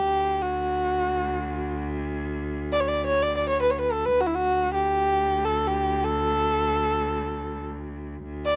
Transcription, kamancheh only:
Already playing: G4
0.42 F#4
2.73 D5
2.80 C#5
2.88 D5
3.06 C#5
3.23 D5
3.37 D5
3.49 C#5
3.62 B4
3.70 C#5
3.81 B4
3.92 A4
4.05 B4
4.20 F#4
4.26 E4
4.35 F#4
4.74 G4
5.45 A4
5.67 G4
6.04 A4
8.46 D5

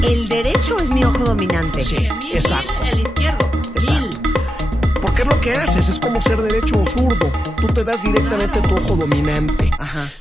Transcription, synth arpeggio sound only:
0.31 D#3
0.67 D#4
1.02 D#3
1.39 D#4
1.74 D#3
2.10 D#4
2.45 D#3
2.82 D#4
3.17 D#3
3.53 D#4
3.88 D#3
4.24 D#4
4.59 D#3
4.96 D#4
5.31 D#4
5.55 D#3
5.67 F3
5.91 D#4
6.02 D#3
6.63 D#4
6.74 D#3
7.34 D#4
7.45 D#3
8.06 D#4
8.17 D#3
8.77 D#4
8.88 D#3
9.48 D#4
9.59 D#3

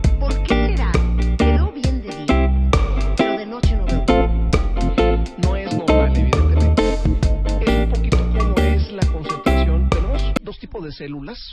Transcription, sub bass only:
0.05 G1
0.51 A1
0.95 A#1
1.42 D2
2.31 C2
2.75 G1
3.64 F1
4.10 A1
4.54 F1
5.00 A1
5.89 C2
6.34 D#2
6.79 F1
7.23 G1
7.69 A1
8.13 A#1
8.58 D2
9.48 C2
9.93 G1

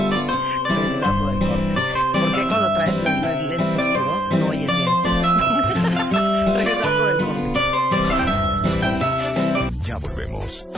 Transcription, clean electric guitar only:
Already playing: E5
0.12 D5
0.29 C5
0.65 D5
1.02 C5
1.76 D5
1.95 C5
2.14 D5
2.33 E5
2.51 E5
3.06 G5
3.23 E5
3.78 D5
3.95 C5
4.69 D5
4.87 C5
5.05 D5
5.24 E5
5.41 E5
5.96 F5
6.14 E5
6.66 D5
6.77 D5
6.84 B4
7.56 D5
7.73 C5
7.92 D5
8.10 E5
8.19 G5
8.27 E5
8.82 G5
9.01 E5
9.55 D5

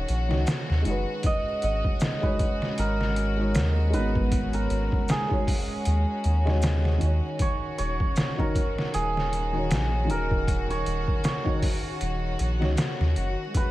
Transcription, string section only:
Already playing: D#3 C#4 F#4
1.24 G#3
7.40 D#3 F#4
13.54 G#3 C#4

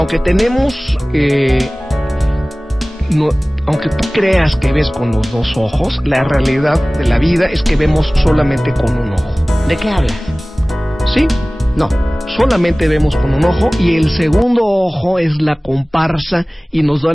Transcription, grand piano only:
Already playing: B3 E4 G#4 C#5
1.00 F#4 B4
1.20 G#4 C#5
1.31 B4 E5
1.49 C#5 F#5
1.61 B4 E5
1.80 C#5 G#5
1.91 A3 D4 F#4 C#5
3.72 A3 D4 E4 C#5
3.79 F#4
4.63 B3 E4 G#4 C#5
6.15 B3 E4 G#4 C#5
6.75 A3 D4 F4 C#5
6.83 F#4
7.67 F#4 B4
7.86 G#4 C#5
7.97 A4 D5
8.16 C#5 F#5
8.27 A3 D#4 F#4 B4
8.57 A3 D#4 F#4 B4
9.48 G#3 D#4 E4 B4
10.69 G#3 D#4 F#4 B4
11.00 G#3 D#4 F#4 B4
11.90 G#3 C#4 E4 B4
13.12 A3 D#4 F#4 B4
13.42 A3 D#4 F#4 B4
14.33 G#3 D#4 E4 B4

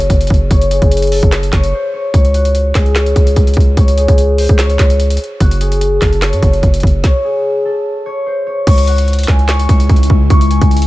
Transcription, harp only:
Already playing: F#4 A4 C#5
0.51 C#5
0.71 G#4
1.12 A4
1.53 C#5
1.73 C5
1.93 C#5
2.14 C#5
2.34 F#4
2.75 G#4
2.96 C#5
3.77 C#5
3.98 G#4
4.38 C5
4.59 C#5
5.41 F#4
5.61 G#4
6.02 A4
6.22 C#5
7.04 C#5
7.24 G#4
7.65 A4
8.06 C#5
8.26 C5
8.47 C#5
8.67 C#6
8.88 F#5
9.28 G#5
9.49 C#6
10.30 C#6
10.51 G#5

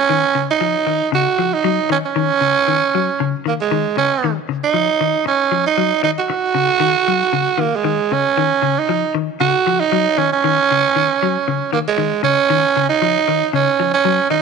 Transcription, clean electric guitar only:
0.10 D#3
0.35 C#3
0.61 F3
0.87 D#3
1.12 C#3
1.39 F3
1.64 F#3
1.90 D#3
2.16 D#3
2.41 C#3
2.68 D#3
2.95 F#3
3.20 C#3
3.46 D#3
3.71 D#3
3.97 C#3
4.24 D#3
4.49 C#3
4.74 F3
5.01 D#3
5.26 muted clean electric guitar stroke
5.52 F3
5.78 F#3
6.03 D#3
6.30 muted clean electric guitar stroke
6.55 C#3
6.80 D#3
7.08 F#3
7.33 C#3
7.58 D#3
7.84 D#3
8.12 C#3
8.38 D#3
8.62 C#3
8.89 F3
9.15 D#3
9.41 C#3
9.67 F3
9.92 F#3
10.18 D#3
10.44 D#3
10.71 C#3
10.96 D#3
11.23 F#3
11.48 C#3
11.73 D#3
11.98 D#3
12.23 C#3
12.50 D#3
12.77 C#3
13.02 F3
13.28 D#3
13.53 C#3
13.80 F3
14.05 F#3
14.31 D#3

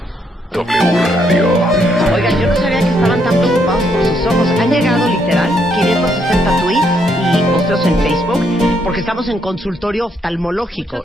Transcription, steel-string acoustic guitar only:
0.54 A#2
0.80 F3 A#3 D4 F4
1.05 F2
1.30 F3 A#3 D4 F4
1.55 A#2
1.80 F3 A#3 D4 F4
2.06 A2
2.30 G2
2.56 F2
2.80 F3 A3 C4 F4
3.05 C3
3.30 F3 A3 C4 F4
3.44 C4 F4
3.55 F2
3.80 F3 A3 C4 F4
4.05 C3
4.30 F3 A3 C4 F4
4.56 A#2
4.81 F3 A#3 D4 F4
4.94 D4 F4
5.06 F2
5.31 F3 A#3 D4 F4
5.45 D4 F4
5.57 F2
5.81 F3 A3 C4 F4
6.07 C3
6.32 F3 A3 C4 F4
6.57 F2
6.82 F3 A3 C4 F4
7.08 C3
7.33 F3 A3 C4 F4
7.59 A#2
7.84 F3 A#3 D4 F4
7.97 D4 F4
8.09 F2
8.34 F3 A#3 D4 F4
8.59 A#2 F3 A#3 D4 F4

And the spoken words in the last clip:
W Radio. Oigan, yo no sabía que estaban tan preocupados por sus ojos. Han llegado literal 560 tweets y posteos en Facebook porque estamos en consultorio oftalmológico.